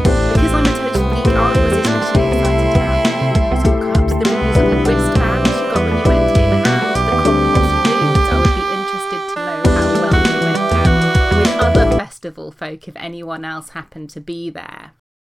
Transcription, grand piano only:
X:1
M:4/4
L:1/8
Q:"Swing 16ths" 1/4=100
K:Em
V:1 name="Grand piano"
[A,,A,EGc]3 z [A,EGBc]3 [C,A,EGc]- | [C,A,EGc]2 z2 [A,EGA]3 [D,F,G,DEB]- | [D,F,G,DEB]2 z2 [G,DEB]3 z | [D,G,CDA]3 z4 z |
[E,G,DEB]3 z4 [A,,G,DEA] |]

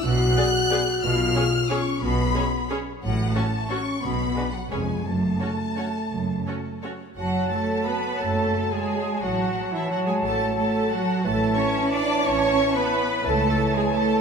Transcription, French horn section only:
X:1
M:3/4
L:1/8
Q:1/4=176
K:F#m
V:1 name="French horn section"
F6 | ^E4 C2 | B,4 z2 | F,2 A,2 C2 |
B,3 F, G,2 | A,6- | A,4 z2 | z2 [Fc]2 [Fc]2 |
z2 [Fc]2 [Fc]2 | z2 c2 [Fc]2 | z2 [Fc]2 [Fc]2 | z2 [Ec]2 [Ec]2 |
z2 [Ec]2 [Ec]2 | z2 [Ec]2 [Ec]2 |]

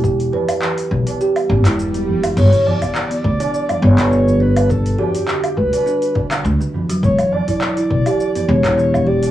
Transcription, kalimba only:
X:1
M:4/4
L:1/16
Q:"Swing 16ths" 1/4=103
K:Edor
V:1 name="Kalimba"
G2 B z E, z B, z G z B, E z G, z E, | z D, z B, z B,2 D2 G, z B, D, z D2 | D2 F z D, z G, z D2 D, D,2 D, z F, | z E, z E z E2 G2 B, z E E, z G2 |]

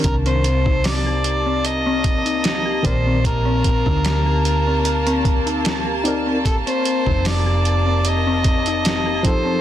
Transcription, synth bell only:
X:1
M:4/4
L:1/16
Q:"Swing 16ths" 1/4=75
K:Cdor
V:1 name="Synth bell"
z C2 E z G2 C z C2 E z G2 C | z C2 E z G2 C z C2 E z G2 C | z C2 E z G2 C z C2 E z G2 C |]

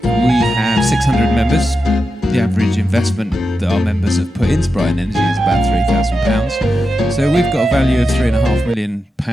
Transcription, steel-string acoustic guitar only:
X:1
M:3/4
L:1/16
Q:"Swing" 1/4=164
K:Fphr
V:1 name="Steel-string acoustic guitar"
[F,A,DFB]2 z2 [F,A,DFB] z3 [F,A,DFB] z3 | [D,A,CFA]2 z2 [D,A,CFA] z3 [D,A,CFA] z3 | [G,B,EG]2 z2 [G,B,EG] z3 [G,B,EG] z3 | [F,CE=A]2 z2 [F,CEA] z3 [F,CEA] z3 |
[K:Fm] [F,CEA]2 z2 [F,CEA] z3 [F,CEA] z3 | [F,A,DFB]2 z2 [F,A,DFB] z3 [F,A,DFB] z3 | [D,F,B,FG]2 z2 [D,F,B,FG] z3 [D,F,B,FG] z3 | [C,F,B,FG]2 z2 [C,F,B,FG] z3 [C,F,B,FG] z3 |]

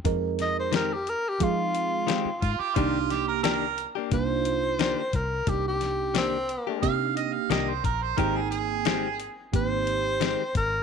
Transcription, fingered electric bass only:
X:1
M:4/4
L:1/16
Q:"Swing 16ths" 1/4=88
K:Cm
V:1 name="Fingered electric bass" clef=bass
F,,8 F,4- F, z A,, z | C,,8 C,,6 C,,2 | C,,8 C,4 C,,2 B,,,2 | A,,,8 A,,,6 A,,,2 |]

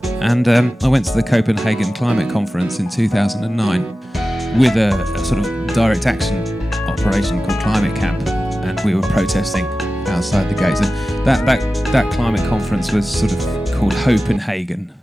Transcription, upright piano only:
X:1
M:4/4
L:1/8
Q:"Swing 16ths" 1/4=117
K:E
V:1 name="Upright piano"
z8 | z8 | f2 e c2 B G2 | A4 z4 |
f2 e c2 c2 B- | B6- B z | z8 |]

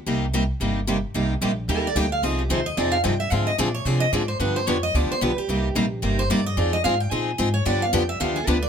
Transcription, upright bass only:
X:1
M:4/4
L:1/8
Q:"Swing" 1/4=221
K:Cm
V:1 name="Upright bass" clef=bass
C,,4 G,,,4 | C,,2 B,,,2 E,,2 D,,2 | C,,2 E,,2 F,,2 G,,2 | A,,2 B,,2 C,2 A,,2 |
G,,2 F,,2 D,, z =B,,, z | C,,2 B,,,2 G,,,2 G,,2 | F,,2 A,,2 B,,2 A,,2 | G,,2 F,,2 E,,2 D,,2 |]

